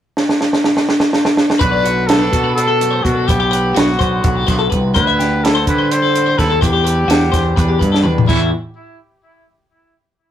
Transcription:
0.17 snare
0.29 snare
0.41 snare
0.53 snare
0.64 snare
0.77 snare
0.89 snare
1.00 snare
1.13 snare
1.25 snare
1.37 snare
1.50 snare
1.59 fingered electric bass B1, clean electric guitar B2 D3 A3 D4 F#4 B4, trumpet B4, kick, closed hi-hat
1.71 clean electric guitar D5
1.84 clean electric guitar F#4, closed hi-hat
2.07 clean electric guitar B3, trumpet A4, snare, closed hi-hat
2.19 clean electric guitar D4 B4
2.32 fingered electric bass B2, clean electric guitar D3 F#4, kick, closed hi-hat
2.44 clean electric guitar B4
2.55 clean electric guitar D4, trumpet A4, closed hi-hat
2.68 clean electric guitar A4
2.80 clean electric guitar F#2 A3, closed hi-hat
2.91 clean electric guitar C5
3.03 fingered electric bass B2, clean electric guitar D4 B4, trumpet F#4, kick, closed hi-hat
3.15 clean electric guitar A4
3.27 fingered electric bass B1, clean electric guitar B2 B3 B4, trumpet G4, kick, closed hi-hat
3.40 clean electric guitar G4
3.51 clean electric guitar B4, closed hi-hat
3.74 fingered electric bass B1, clean electric guitar B3 F#4, trumpet F#4, snare, closed hi-hat
3.99 fingered electric bass B1, clean electric guitar D3 B3 C5, kick, closed hi-hat
4.23 fingered electric bass B1, clean electric guitar A2 B4, kick, closed hi-hat
4.36 clean electric guitar G4
4.47 fingered electric bass B1, clean electric guitar B2 B4, kick, snare, closed hi-hat
4.59 clean electric guitar A4
4.70 fingered electric bass C2, clean electric guitar C3 B4, kick, closed hi-hat
4.94 fingered electric bass D2, clean electric guitar D3 E4 C5, trumpet B4, kick, closed hi-hat
5.07 clean electric guitar E5
5.19 clean electric guitar G4, snare, closed hi-hat
5.44 clean electric guitar E4, trumpet A4, snare, closed hi-hat
5.55 clean electric guitar C5
5.67 fingered electric bass D3, clean electric guitar G3 E4, trumpet B4, kick, closed hi-hat
5.78 clean electric guitar C5
5.91 clean electric guitar E4, trumpet C5, closed hi-hat
6.02 clean electric guitar A4
6.14 clean electric guitar A2 C4, closed hi-hat
6.26 clean electric guitar C5
6.38 fingered electric bass D#2, clean electric guitar E4 B4, trumpet A4, kick, snare, closed hi-hat
6.50 clean electric guitar A4
6.61 fingered electric bass E2, clean electric guitar E2 D4 B4, trumpet G4, kick, closed hi-hat
6.73 clean electric guitar G4
6.84 clean electric guitar B4, closed hi-hat
7.08 fingered electric bass E2, clean electric guitar D4 F#4, snare, closed hi-hat
7.32 fingered electric bass E2, clean electric guitar E3 D4 C5, kick, snare, closed hi-hat
7.56 fingered electric bass E2, clean electric guitar D4 B4, kick, closed hi-hat
7.68 clean electric guitar G4
7.79 fingered electric bass G2, clean electric guitar B2 G3 B4, kick, closed hi-hat
7.92 clean electric guitar A4, snare
8.03 fingered electric bass E2, clean electric guitar D4 B4, mid tom
8.18 floor tom
8.27 clean electric guitar E2 E3 G3 D4 E4 F#4, fingered electric bass E2, trumpet E4, kick, crash

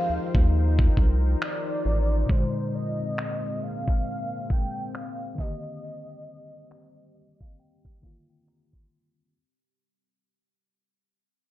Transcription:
Already playing: tine electric piano F3 D#4 G4 G#4 A#4, ambient pad F3 D#4 A#4 C5 G5, soft synth lead F5
0.09 analog synth bass D#2
0.35 analog synth bass D#2, kick
0.79 kick
0.97 analog synth bass C2, kick
1.42 soft synth lead D5, finger snap
1.85 analog synth bass A1
2.26 tine electric piano A#2 G#3, ambient pad G#3 A#3 C4, kick
2.31 tine electric piano D3, soft synth lead C5
2.35 tine electric piano C5
2.75 soft synth lead D#5
3.18 finger snap
3.63 soft synth lead F5
3.88 kick
4.50 soft synth lead G5, kick
4.95 soft synth lead F5, finger snap
5.35 tine electric piano D#3 A#3, ambient pad G3 G4, kick
5.39 tine electric piano D3, soft synth lead D#5
5.43 tine electric piano G4
6.71 finger snap
7.16 tine electric piano D#5
7.41 tine electric piano F5, kick
7.60 tine electric piano G5
7.85 finger snap, kick
8.02 tine electric piano D3 D#3 A#3 F5, kick
8.06 tine electric piano F4
8.30 tine electric piano G5
8.48 tine electric piano A#5, finger snap
8.73 tine electric piano C6, kick

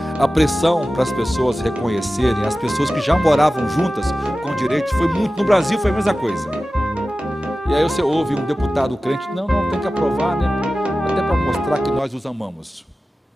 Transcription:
Already playing: tuba D#2, euphonium G3, french horn D#4, flugelhorn G4
0.15 davul high
0.36 tuba F2, euphonium G#3, french horn F4, flugelhorn G#4, davul low
0.63 flugelhorn A#4
0.75 flugelhorn G#4
0.83 tuba C2, davul high
0.87 flugelhorn A#4
0.99 flugelhorn C5
1.07 davul high
1.24 flugelhorn A#4, davul low
1.28 tuba F2, euphonium G#3, french horn F4
1.33 flugelhorn C5
1.40 davul high
1.52 tuba D#2, davul high
1.58 flugelhorn G4
1.64 davul high
1.76 tuba F2, davul high
1.82 flugelhorn F4
1.88 davul high
1.98 tuba G2, davul high
2.09 davul high
2.20 tuba G#2, euphonium G#3, french horn C4, trumpet G4, flugelhorn G4, davul low
2.34 davul high
2.41 euphonium G#3, french horn C4, trumpet G#4, davul high
2.47 flugelhorn G#4
2.53 trumpet A#4, davul high
2.57 flugelhorn A#4
2.64 tuba D#2, euphonium G#3, french horn C4, trumpet C5, flugelhorn C5, davul high
2.80 davul high
2.85 euphonium G#3, french horn C4, trumpet D#5
2.90 flugelhorn D#5, davul high
2.97 trumpet C#5, flugelhorn C#5
3.07 tuba G#2, euphonium G#3, trumpet C5, flugelhorn C5, davul low
3.12 french horn C4
3.23 davul high
3.30 euphonium G#3, trumpet A#4, flugelhorn A#4, davul high
3.35 french horn C4
3.42 trumpet G#4, flugelhorn G#4
3.52 euphonium G#3, trumpet G4, flugelhorn G4
3.58 tuba D#2, french horn C4, davul high
3.71 davul high
3.79 euphonium G#3, french horn C4, davul high
3.97 trumpet G4, flugelhorn G4
4.02 tuba C#2, euphonium F3, french horn C#4, davul low
4.15 davul high
4.21 trumpet G#4, flugelhorn G#4
4.26 euphonium F3, french horn C#4, davul high
4.35 trumpet A#4, flugelhorn A#4, davul high
4.45 euphonium F3, french horn C#4, trumpet C5, flugelhorn C5, davul high
4.50 tuba G#1
4.59 davul high
4.68 euphonium F3, flugelhorn D#5, trumpet D#5, davul high
4.72 french horn C#4
4.78 flugelhorn C#5, trumpet C#5
4.89 flugelhorn C5, trumpet C5, davul low
4.94 tuba F2, euphonium G#3, french horn C4
5.13 euphonium G#3, french horn C4, flugelhorn A#4, trumpet A#4, davul high
5.24 flugelhorn G#4, trumpet G#4, davul high
5.38 tuba C2, euphonium G#3, french horn C4, flugelhorn C5, trumpet C5, davul high
5.49 davul high
5.60 euphonium G#3, french horn C4, flugelhorn G#4, trumpet G#4, davul high
5.73 davul high
5.83 tuba G#2, euphonium G#3, french horn C4, flugelhorn G4, trumpet G4, davul low
5.96 davul high
6.06 euphonium G#3, french horn C4, flugelhorn G#4, trumpet G#4, davul high
6.15 flugelhorn A#4, trumpet A#4, davul high
6.27 euphonium G#3, flugelhorn C5, trumpet C5, davul high
6.32 tuba D#2, french horn C4
6.43 davul high
6.48 euphonium G#3, flugelhorn D#5, trumpet D#5
6.53 french horn C4, davul high
6.61 flugelhorn C#5, trumpet C#5
6.73 tuba G#2, euphonium G#3, flugelhorn C5, trumpet C5, davul low
6.77 french horn C4
6.86 davul high
6.94 flugelhorn A#4, trumpet A#4, davul high
6.99 euphonium G#3, french horn C4
7.07 flugelhorn G#4, trumpet G#4, davul high
7.18 tuba D#2, euphonium G#3, french horn C4, trumpet G4, flugelhorn G4, davul high
7.32 davul high
7.43 euphonium G#3, french horn C4, davul high
7.65 tuba C#2, euphonium G#3, french horn F4, trumpet G#4, flugelhorn G#4, davul low
7.77 davul high
7.88 euphonium G#3, french horn F4, trumpet C5, flugelhorn C5, davul high
7.99 trumpet A#4, flugelhorn A#4, davul high
8.09 tuba G#1, euphonium G#3, french horn F4, trumpet G#4, flugelhorn G#4, davul high
8.26 davul high
8.34 euphonium G#3, french horn F4, trumpet G4, flugelhorn G4, davul high
8.56 tuba F2, euphonium G#3, french horn F4, trumpet G#4, flugelhorn G#4, davul low
8.70 davul high
8.81 euphonium G#3, french horn F4, davul high
8.93 davul high
9.04 euphonium G#3, flugelhorn F4, french horn F4, trumpet F4
9.26 euphonium G#3, french horn F4
9.48 tuba F2, euphonium G#3, french horn F4, flugelhorn C5, trumpet C5, davul low
9.72 trumpet G#4, flugelhorn G#4, davul high
9.83 flugelhorn G4, trumpet G4
9.93 tuba C#2, flugelhorn G#4, trumpet G#4, davul high
10.17 trumpet A#4, flugelhorn A#4, davul high
10.30 flugelhorn G#4, trumpet G#4
10.40 tuba C2, euphonium G3, french horn D#4, flugelhorn G4, trumpet G4, davul low
10.62 flugelhorn A#4, trumpet A#4, davul high
10.74 trumpet G#4, flugelhorn G#4
10.85 tuba D#2, trumpet G4, flugelhorn G4, davul high
10.92 trumpet G#4, flugelhorn G#4
10.99 flugelhorn G4, trumpet G4
11.09 davul high
11.28 trumpet C5, flugelhorn C5, davul low
11.33 tuba F2, euphonium G#3, french horn F4
11.52 trumpet G#4, flugelhorn G#4, davul high
11.65 trumpet G4, flugelhorn G4
11.76 tuba C#2, trumpet G#4, flugelhorn G#4, davul high

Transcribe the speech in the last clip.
a pressão para as pessoas reconhecerem, as pessoas que já moravam juntas com direitos, foi muito. No Brasil foi a mesma coisa. E aí você ouve um deputado crente, não, não, tem que aprovar, né? até para mostrar que nós os amamos.